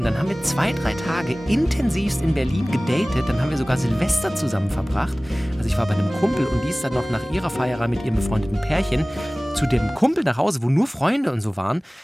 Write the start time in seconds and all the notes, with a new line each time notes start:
Already playing: F3 B3 D#4 F4
0.03 C#2 C#3 B3 C#5 D#5, kick, snare
0.25 A#4, snare
0.43 C#2 F3 B3 D#4, cross-stick, snare
0.48 B4
0.64 A#4, kick, snare
0.84 G#1 G#2, kick, snare
1.05 F3 B3 D#4, cross-stick, snare
1.25 snare
1.45 C#2 F3 A#3 D#4, kick, snare
1.65 C2 C3 A#3 D#4 D6, kick, cross-stick, snare
1.86 snare
2.06 C2 F3 A#3 D#4, cross-stick, snare
2.27 kick, snare
2.47 G2, kick, snare
2.68 F3 A#3 D#4 A#4, snare
2.88 C5, cross-stick, snare
3.08 C2 F3 A#3 D#4 D5, kick, snare
3.28 C2 C3, kick, snare
3.33 D#5
3.48 G4, snare
3.69 C2 F3 A#3 D#4 A#4, cross-stick, snare
3.89 D#5, kick, snare
4.08 G2, kick, snare
4.29 F3 A#3 D#4, cross-stick, snare
4.49 snare
4.69 C2 F3 A#3 D#4, kick, snare
4.89 C2 C3, kick, cross-stick, snare
5.11 snare
5.30 C2 F3 A#3 D#4, cross-stick, snare
5.50 kick, snare
5.70 G2 D#5, kick, snare
5.90 F3 A#3 D#4, snare
6.10 C5, cross-stick, snare
6.31 C2 C4 F#4 A#4, kick, snare
6.51 D2 D3, kick, snare
6.72 snare
6.91 D2 C4 F#4 A#4 C5, cross-stick, snare
7.12 kick, snare
7.31 A#1 D3 A#4, kick, snare
7.53 C4 F#4 A#4, cross-stick, snare
7.73 snare
7.94 G#1 D4 F4 A#4, kick, snare
8.14 G1 G3, kick, cross-stick, snare
8.34 snare
8.54 G1 F5, cross-stick, snare
8.75 F4 A#4 D#5, kick, snare
8.95 D2 D3, kick, snare
9.15 D4 F4 A#4 D#5, snare
9.36 D5, cross-stick, snare
9.56 G1 F5, kick, snare
9.77 C#2 C#3 B3 D#4 F4 F5, kick, snare